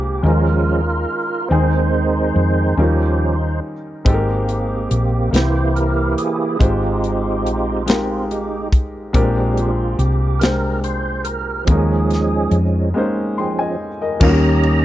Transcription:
0.00 0.20 C2 medium
0.00 0.19 A#2 medium
0.00 0.22 G#3 medium
0.00 0.25 C4 medium
0.00 0.25 D4 medium
0.00 0.22 G4 medium
0.00 0.25 G4 medium
0.00 0.25 A#4 medium
0.22 1.04 D#2 medium
0.22 1.47 D#3 soft
0.22 0.81 F3 soft
0.22 1.17 G#3 soft
0.22 1.17 C#4 soft
0.22 1.18 D#4 soft
0.22 1.18 F4 soft
0.22 1.18 A#4 medium
0.27 0.82 G#3 soft
0.27 0.82 C#4 medium
0.27 1.49 F4 soft
0.27 1.48 A#4 medium
1.49 2.32 D#2 medium
1.49 2.74 D#3 medium
1.49 2.75 D#3 soft
1.49 2.44 C4 medium
1.49 2.75 C4 soft
1.49 2.44 D#4 medium
1.49 2.45 G#4 medium
1.49 3.60 C5 medium
1.53 2.75 G#3 soft
1.53 3.60 D#4 medium
2.36 2.75 F2 medium
2.77 3.59 D#2 medium
2.77 4.02 D#3 medium
2.77 3.35 F3 soft
2.77 3.72 G3 medium
2.77 3.72 C#4 soft
2.77 3.72 D#4 medium
2.77 3.73 F4 medium
2.77 3.36 G4 soft
2.77 3.73 A#4 medium
2.81 3.36 C#4 soft
4.05 4.87 G#1 medium
4.05 5.29 G#2 medium
4.05 4.99 G#3 medium
4.05 5.30 A#3 soft
4.05 4.99 C4 medium
4.05 5.30 C4 soft
4.05 4.99 D#4 medium
4.05 5.30 G4 soft
4.05 5.00 G4 medium
4.05 4.13 A4 medium
4.05 kick medium
4.05 closed hi-hat medium
4.14 5.04 A#4 medium
4.49 closed hi-hat soft
4.91 5.30 A#1 medium
4.91 closed hi-hat soft
5.31 6.14 C2 medium
5.31 6.56 C3 soft
5.31 6.26 A#3 medium
5.31 6.27 C4 soft
5.31 6.27 E4 soft
5.31 6.27 G4 soft
5.31 closed hi-hat medium
5.35 6.57 E3 soft
5.35 6.57 A#3 soft
5.35 6.58 E4 medium
5.35 6.58 G4 medium
5.35 6.28 C5 medium
5.35 5.74 C5 medium
5.35 snare medium
5.76 6.15 A#4 medium
5.76 closed hi-hat soft
6.18 6.62 G#4 medium
6.18 closed hi-hat soft
6.59 7.45 G#1 medium
6.59 7.83 G#2 soft
6.59 7.53 G#3 medium
6.59 7.83 G#3 soft
6.59 8.26 C4 soft
6.59 7.54 D#4 medium
6.59 7.84 D#4 soft
6.59 7.54 F4 medium
6.59 8.26 F4 medium
6.59 7.83 G4 soft
6.59 7.54 G4 medium
6.59 7.55 C5 medium
6.59 kick medium
6.59 closed hi-hat medium
7.04 closed hi-hat soft
7.45 9.10 A#1 medium
7.45 closed hi-hat soft
7.86 8.80 G#3 medium
7.86 8.81 D#4 medium
7.86 8.81 F4 medium
7.86 8.82 G4 medium
7.86 8.82 A#4 medium
7.86 snare medium
7.86 closed hi-hat medium
8.30 8.68 G#3 soft
8.30 8.69 D#4 soft
8.30 8.69 G4 soft
8.30 closed hi-hat soft
8.72 kick medium
8.72 closed hi-hat soft
9.13 9.95 A#1 medium
9.13 10.37 A#2 medium
9.13 10.07 G#3 medium
9.13 9.71 G#3 soft
9.13 10.08 C4 medium
9.13 9.71 C4 soft
9.13 10.08 D4 medium
9.13 9.71 D4 soft
9.13 9.71 G4 soft
9.13 10.09 G4 medium
9.13 10.09 A#4 medium
9.13 kick medium
9.13 closed hi-hat medium
9.57 9.98 F4 medium
9.57 closed hi-hat soft
9.99 11.64 C2 medium
9.99 10.43 G4 medium
9.99 closed hi-hat soft
10.39 11.35 G#3 medium
10.39 11.35 C4 soft
10.39 11.35 D4 soft
10.39 11.36 G4 soft
10.39 10.80 A#4 medium
10.39 closed hi-hat medium
10.44 11.36 C5 medium
10.44 snare medium
10.84 11.27 C5 medium
10.84 closed hi-hat soft
11.24 11.64 A#4 medium
11.24 closed hi-hat soft
11.65 12.48 D#2 medium
11.65 12.89 F3 soft
11.65 12.90 G#3 soft
11.65 12.61 G#3 medium
11.65 12.62 A#3 medium
11.65 12.90 C#4 soft
11.65 12.58 G#4 medium
11.65 kick medium
11.65 closed hi-hat medium
11.69 12.91 D#3 soft
11.69 12.62 C#4 medium
11.69 12.63 D#4 medium
11.69 12.63 A#4 medium
12.10 snare soft
12.10 closed hi-hat soft
12.51 12.92 F2 medium
12.51 closed hi-hat soft
12.94 13.88 G#3 medium
12.94 13.88 A#3 medium
12.94 13.89 C#4 medium
12.94 13.89 D#4 medium
12.94 13.38 C5 medium
13.38 13.76 F3 soft
13.38 13.76 G#3 soft
13.38 13.76 C#4 soft
13.38 13.58 G5 soft
13.38 13.57 C6 soft
13.59 13.99 D#5 soft
13.59 13.98 G#5 medium
14.02 14.21 A#4 soft
14.02 14.41 D#5 soft
14.20 14.85 D#2 medium
14.20 14.85 D#3 medium
14.20 14.27 F3 medium
14.20 14.85 A#3 medium
14.20 14.85 C#4 medium
14.20 14.85 D#4 medium
14.20 14.85 G4 medium
14.20 14.85 A#4 medium
14.20 14.85 D#5 medium
14.20 14.85 A#5 medium
14.20 kick loud
14.20 crash medium
14.24 14.85 G3 medium
14.24 14.85 A#3 medium
14.24 14.85 C#4 medium
14.63 ride soft

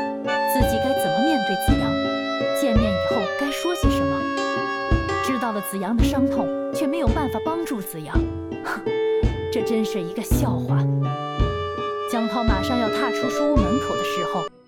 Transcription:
0.00 0.16 A2 medium
0.00 2.72 A3 medium
0.00 1.68 C#4 medium
0.00 0.96 G4 medium
0.00 0.24 C#5 medium
0.00 0.10 A5 loud
0.24 0.60 C#5 medium
0.24 0.36 D5 medium
0.24 0.34 F#5 medium
0.24 0.59 A5 medium
0.60 1.24 A2 medium
0.60 2.40 C#5 medium
0.60 1.73 G5 loud
0.60 kick medium
0.96 2.04 G4 soft
1.68 2.33 A2 medium
1.68 3.13 C#4 medium
1.68 2.76 E5 medium
1.68 kick medium
2.04 2.78 G4 medium
2.40 2.75 C#5 medium
2.75 3.40 A2 medium
2.75 6.72 C#5 medium
2.75 3.27 E5 medium
2.75 kick medium
3.10 4.19 G4 medium
3.27 3.49 D5 medium
3.48 3.86 D#5 medium
3.83 4.48 A2 medium
3.83 6.00 C#4 medium
3.83 6.00 C#5 medium
3.83 kick medium
4.20 4.37 E4 medium
4.37 4.55 G4 soft
4.56 4.91 G4 medium
4.91 5.56 A2 medium
4.91 5.08 E4 medium
4.91 kick medium
5.08 5.27 G4 soft
5.28 6.35 G4 medium
5.99 6.64 A2 medium
5.99 7.04 C#4 medium
5.99 kick medium
6.36 7.04 G4 medium
6.73 7.04 C#5 medium
7.07 7.73 A2 medium
7.07 8.85 A4 medium
7.07 kick medium
7.45 8.50 G4 medium
8.14 8.80 A2 medium
8.14 11.35 E4 medium
8.14 kick medium
8.51 9.59 G4 medium
8.86 9.22 A4 medium
9.23 9.88 A2 medium
9.23 11.40 A4 medium
9.23 kick medium
9.60 11.36 G4 medium
10.31 10.67 B2 medium
10.31 kick medium
10.68 11.04 C#3 medium
11.03 11.40 D3 medium
11.03 12.08 D5 medium
11.40 12.05 E3 medium
11.40 11.76 G#4 medium
11.40 kick medium
11.78 12.85 G#4 medium
12.10 13.51 E5 medium
12.48 13.14 E3 medium
12.48 14.48 D4 medium
12.48 kick medium
12.86 13.57 G#4 medium
13.22 14.48 D5 medium
13.56 14.22 E3 medium
13.56 13.93 G#4 medium
13.56 14.48 D5 loud
13.56 kick medium
13.94 14.48 G#4 medium

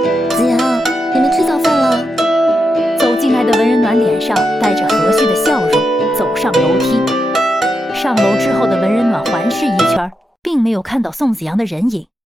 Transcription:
0.00 0.58 E2 medium
0.00 0.30 B4 medium
0.04 0.59 B2 medium
0.04 0.58 E3 medium
0.04 0.59 G3 medium
0.04 0.59 B3 medium
0.04 0.59 E4 medium
0.30 0.38 D5 medium
0.59 0.86 E3 soft
0.59 0.85 G3 soft
0.59 0.85 B3 medium
0.59 0.84 E4 medium
0.59 0.85 E5 medium
0.85 1.10 E3 soft
0.85 1.12 G3 soft
0.85 1.12 B3 soft
0.85 1.12 E4 soft
0.85 1.63 F#5 medium
1.12 1.39 E3 soft
1.12 1.39 G3 medium
1.12 1.38 B3 medium
1.12 1.36 E4 medium
1.38 1.65 E3 soft
1.38 1.65 G3 soft
1.38 1.66 B3 soft
1.38 1.66 E4 soft
1.64 2.20 E2 medium
1.64 2.21 B2 medium
1.64 2.19 E3 medium
1.64 2.20 G3 medium
1.64 2.20 B3 medium
1.64 2.21 E4 medium
1.64 1.94 E5 medium
1.92 1.99 D5 medium
2.18 2.48 E3 soft
2.18 2.48 G3 soft
2.18 2.47 B3 medium
2.18 2.99 E5 medium
2.23 2.46 E4 medium
2.47 2.73 E3 soft
2.47 2.75 G3 soft
2.47 2.75 B3 soft
2.47 2.75 E4 soft
2.75 3.02 E3 soft
2.75 3.03 G3 medium
2.75 3.02 B3 medium
2.75 3.01 E4 medium
3.00 3.29 B3 soft
3.00 3.30 E4 soft
3.00 3.52 D5 medium
3.04 3.27 E3 soft
3.04 3.28 G3 soft
3.28 3.81 D3 medium
3.28 3.82 A3 medium
3.28 3.82 D4 medium
3.28 3.83 F#4 medium
3.53 4.36 A5 medium
3.82 4.10 D3 soft
3.82 4.11 A3 soft
3.82 4.10 D4 medium
3.82 4.09 F#4 medium
4.10 4.36 A3 soft
4.10 4.37 D4 soft
4.10 4.37 F#4 soft
4.36 4.64 D3 soft
4.36 4.65 A3 soft
4.36 4.64 D4 soft
4.36 4.62 F#4 medium
4.36 4.62 F#5 medium
4.63 4.89 A3 soft
4.63 4.90 D4 soft
4.63 4.90 F#4 soft
4.63 4.89 F#5 medium
4.89 5.44 D3 medium
4.89 5.45 A3 medium
4.89 5.45 D4 medium
4.89 5.46 F#4 medium
4.89 5.16 E5 medium
5.18 5.47 D5 medium
5.45 5.73 D3 soft
5.45 5.73 A3 soft
5.45 5.71 D4 medium
5.45 5.70 F#4 soft
5.45 5.74 F#5 medium
5.71 5.99 A3 soft
5.71 5.99 D4 soft
5.71 6.00 F#4 soft
5.71 6.51 B4 medium
5.99 6.54 D3 soft
5.99 6.54 A3 soft
5.99 6.55 D4 medium
5.99 6.55 F#4 medium
6.54 7.09 C3 medium
6.54 7.07 E3 medium
6.54 7.09 G3 medium
6.54 7.09 C4 medium
6.54 7.11 G4 medium
6.54 6.80 B4 medium
6.80 7.07 C5 medium
7.07 7.36 E3 medium
7.07 7.36 G3 soft
7.07 7.34 C4 medium
7.07 7.32 G4 medium
7.07 7.36 D5 medium
7.33 7.61 G3 soft
7.33 7.63 C4 soft
7.33 7.62 G4 soft
7.33 7.61 E5 medium
7.61 7.90 E3 medium
7.61 7.90 G3 medium
7.61 7.90 C4 medium
7.61 7.88 G4 medium
7.61 8.17 F#5 medium
7.89 8.17 G3 soft
7.89 8.17 C4 soft
7.89 8.17 G4 soft
8.17 8.72 C3 medium
8.17 8.70 E3 medium
8.17 8.71 G3 medium
8.17 8.72 C4 medium
8.17 8.73 G4 medium
8.17 9.49 E5 medium
8.71 8.99 E3 soft
8.71 8.99 G3 soft
8.71 8.98 C4 soft
8.71 8.98 G4 medium
8.99 9.24 G3 soft
8.99 9.25 C4 soft
8.99 9.26 G4 soft
9.25 9.53 E3 medium
9.25 9.53 G3 medium
9.25 9.52 C4 medium
9.25 9.50 G4 medium
9.25 9.79 D5 medium
9.51 9.79 G3 soft
9.51 9.79 C4 soft
9.51 9.79 G4 soft
9.79 9.96 E2 medium
9.79 9.96 B2 medium
9.79 9.96 E3 medium
9.79 9.96 G3 medium
9.79 9.96 B3 medium
9.79 9.96 E4 medium
9.79 9.96 E5 medium

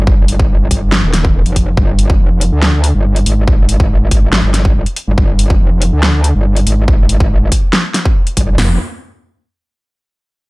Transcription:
0.00 0.69 G1 medium
0.07 kick loud
0.28 closed hi-hat medium
0.40 kick loud
0.71 1.02 G1 loud
0.71 kick medium
0.71 closed hi-hat medium
0.92 snare loud
1.03 1.44 D#1 loud
1.14 snare medium
1.14 closed hi-hat medium
1.25 kick loud
1.46 1.76 F1 loud
1.46 closed hi-hat soft
1.56 kick medium
1.56 closed hi-hat medium
1.77 2.18 G1 loud
1.77 kick loud
1.99 closed hi-hat medium
2.10 kick loud
2.20 2.51 F1 loud
2.41 closed hi-hat medium
2.52 2.93 D2 medium
2.63 snare loud
2.84 closed hi-hat medium
2.95 3.25 G1 medium
3.16 closed hi-hat soft
3.26 4.10 G#1 medium
3.26 closed hi-hat medium
3.48 kick loud
3.69 closed hi-hat medium
3.80 kick loud
4.11 4.42 G#1 medium
4.11 kick medium
4.11 closed hi-hat medium
4.33 snare loud
4.44 4.74 G1 loud
4.54 snare medium
4.54 closed hi-hat medium
4.65 kick loud
4.75 4.85 G1 loud
4.86 closed hi-hat soft
4.96 closed hi-hat medium
5.08 5.16 G1 loud
5.18 5.59 G1 loud
5.18 kick loud
5.39 closed hi-hat medium
5.50 kick loud
5.60 5.91 F1 loud
5.82 closed hi-hat medium
5.93 6.33 D2 medium
6.03 snare loud
6.24 closed hi-hat medium
6.35 6.65 G1 loud
6.57 closed hi-hat soft
6.67 7.50 G#1 medium
6.67 closed hi-hat medium
6.88 kick loud
7.09 closed hi-hat medium
7.20 kick loud
7.52 kick medium
7.52 closed hi-hat medium
7.73 snare loud
7.94 snare medium
7.94 closed hi-hat medium
8.05 kick loud
8.27 closed hi-hat soft
8.37 8.57 G1 medium
8.37 kick medium
8.37 closed hi-hat medium
8.58 8.78 F1 loud
8.58 snare loud
8.58 floor tom loud
8.58 open hi-hat medium

